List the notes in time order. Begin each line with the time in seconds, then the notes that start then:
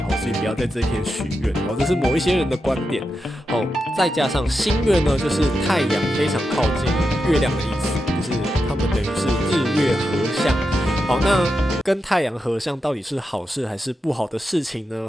Already playing: F5
0.00 D#3
0.09 A#3 D#4 G4 G5, kick, snare, closed hi-hat, high conga, shekere
0.22 G2 D4 D#4 A#4, muted clean electric guitar stroke, snare, closed hi-hat, claves
0.33 D#3 A#3 D#4 G4, closed hi-hat, shekere
0.47 high conga
0.58 A1 C3, muted clean electric guitar stroke, closed hi-hat, low conga, claves, shekere
0.71 muted clean electric guitar stroke, closed hi-hat
0.81 G1 F3 G3 A#3 D4 F4 G4 A4, kick, closed hi-hat, shekere
0.95 closed hi-hat, claves
1.06 muted clean electric guitar stroke, muted fingered electric bass stroke, snare, closed hi-hat, high conga, shekere
1.19 D2 G3, closed hi-hat, high conga
1.30 closed hi-hat, high conga, claves, shekere
1.43 F3, muted clean electric guitar stroke, kick, closed hi-hat
1.54 G2 D3 F3 A#3 D4 F4 G4 A4, closed hi-hat, low conga, shekere
1.68 muted clean electric guitar stroke, closed hi-hat
1.79 C2 D#3 F5, muted clean electric guitar stroke, closed hi-hat, claves, shekere
1.92 C3, muted clean electric guitar stroke
2.03 D3 A#3 D#4 G4 G5, kick, snare, closed hi-hat, high conga, shekere
2.16 C3 D4 D#4 A#4, muted clean electric guitar stroke, snare, closed hi-hat, claves
2.27 C2 A#3 D#4 G4, closed hi-hat, shekere
2.40 D#3, high conga
2.51 muted clean electric guitar stroke, muted fingered electric bass stroke, closed hi-hat, low conga, claves, shekere
2.64 C2 D#3, muted clean electric guitar stroke, snare, high conga
2.75 G2 F3 A#3 F4 A4, muted clean electric guitar stroke
2.90 G3
3.00 F3, muted clean electric guitar stroke
3.25 D3
3.37 muted clean electric guitar stroke
3.48 G2 D3 F3 A#3 D4 F4 G4 A4
3.61 C3, muted clean electric guitar stroke
3.72 A5, muted clean electric guitar stroke
3.85 D#3, muted clean electric guitar stroke
3.96 A#3 D#4 G4 A#5
4.09 C3 D4 D#4 A#4, muted clean electric guitar stroke
4.20 D#3 A#3 D#4 G4, snare
4.34 kick
4.45 C3, muted clean electric guitar stroke, kick
4.58 muted clean electric guitar stroke, snare
4.68 G1 F3 G3 A#3 D4 F4 A4, kick, ride bell, low conga, shekere
4.81 D2, muted clean electric guitar stroke, claves, shekere
4.93 G1 F3 A#3 D4 A4, kick, ride bell, high conga, shekere
5.06 G3, muted clean electric guitar stroke, kick, snare, shekere
5.18 A#3 D4, ride bell, high conga, claves, shekere
5.30 G2 F3, muted clean electric guitar stroke, shekere
5.41 D3 F3 A#3 D4 F4 A4 A#4, kick, open hi-hat, high conga, shekere
5.54 G2 F3 A#3 D4 A4, shekere
5.66 F3 D4 F4, muted clean electric guitar stroke, ride bell, claves, shekere
5.79 D#4 G4, muted clean electric guitar stroke, shekere
5.90 D3 F4 A4, muted clean electric guitar stroke, snare, ride bell, shekere
6.03 C3, high conga, low conga, claves, shekere
6.14 F3 A#3 D4 A4, ride bell, shekere
6.26 D3 A#3 F4 A4, muted clean electric guitar stroke, snare, high conga, shekere
6.37 D#4 G4, muted clean electric guitar stroke, ride bell, claves, shekere
6.52 D3 A#3 D4 A4, snare, ride bell, shekere
6.60 F1 D#3 A#3 C4 F4, kick, ride bell, low conga, shekere
6.64 C4 G4
6.75 F1 G3, muted clean electric guitar stroke, claves, shekere
6.85 A1 D#3 F3 A#3 C4 D#4 G4, kick, snare, ride bell, high conga, shekere
7.00 muted clean electric guitar stroke, kick, snare, high conga, shekere
7.11 D3, snare, ride bell, high conga, claves, shekere
7.23 C2 A#3 D#4 G4, muted clean electric guitar stroke, shekere
7.33 D3 D#3 A#3 C4 D4 G4, kick, open hi-hat, high conga, shekere
7.46 C2 C3 D#3 A#3 C4 D#4 G4, snare, low conga, shekere
7.58 muted clean electric guitar stroke, ride bell, claves, shekere
7.72 D#3, muted clean electric guitar stroke, shekere
7.82 A#3 D#4 G4, muted clean electric guitar stroke, snare, ride bell, shekere
7.95 ride bell, high conga, low conga, claves, shekere
8.07 F2 D#3 A#3 C4 G4, ride bell, shekere
8.19 muted fingered electric bass stroke, muted clean electric guitar stroke, snare, high conga, shekere
8.30 A1 C3 A#3 D#4 G4, muted clean electric guitar stroke, ride bell, high conga, claves, shekere
8.44 A#3 C4 G4, snare, ride bell, shekere
8.54 G1 F3 G3 A#3 D4 F4 A4, kick, ride bell, low conga, shekere
8.68 D2, muted clean electric guitar stroke, claves, shekere
8.79 G1 F3 A#3 D4 A4, kick, ride bell, high conga, shekere
8.92 G3, muted clean electric guitar stroke, kick, snare, high conga, shekere
9.04 A#3 D4, ride bell, claves, shekere
9.16 G2 F3, muted clean electric guitar stroke, shekere
9.27 D3 F3 A#3 D4 F4 A4, kick, open hi-hat, high conga, shekere
9.40 G2 F3 A#3 D4 A4, snare, low conga, shekere
9.51 F3 D4 F4, muted clean electric guitar stroke, ride bell, claves, shekere
9.64 D#4 G4, muted clean electric guitar stroke, shekere
9.75 D3 F4 A4, muted clean electric guitar stroke, snare, ride bell, shekere
9.88 C3, snare, high conga, low conga, claves, shekere
9.99 F3 A#3 D4 A4, ride bell, shekere
10.12 D3 A#3 F4 A4, muted clean electric guitar stroke, snare, high conga, shekere
10.23 D#4 G4, muted clean electric guitar stroke, snare, ride bell, claves, shekere
10.36 D3 A#3 C4 D4 F4 A4, snare, ride bell, shekere
10.48 F1 D#3 G3 C4 D#4 A#4, kick, ride bell, low conga, shekere
10.61 F1 G3, muted clean electric guitar stroke, claves, shekere
10.72 A1 F3 G3 A#3 C4 D#4 G4 A#4, kick, snare, ride bell, high conga, shekere
10.85 C4 D#4, muted clean electric guitar stroke, kick, snare, high conga, shekere
10.96 D3, snare, ride bell, high conga, claves, shekere
11.10 C2 A#3 D#4 G4, muted clean electric guitar stroke, shekere
11.20 D3 G3 C4 D#4 F4 A#4, kick, open hi-hat, high conga, shekere
11.33 C2 C3 G3 C4 D#4 A#4, low conga, shekere
11.45 muted clean electric guitar stroke, ride bell, claves, shekere
11.58 D#3, muted clean electric guitar stroke, kick, shekere
11.69 A#3 D#4 A4, muted clean electric guitar stroke, snare, ride bell, shekere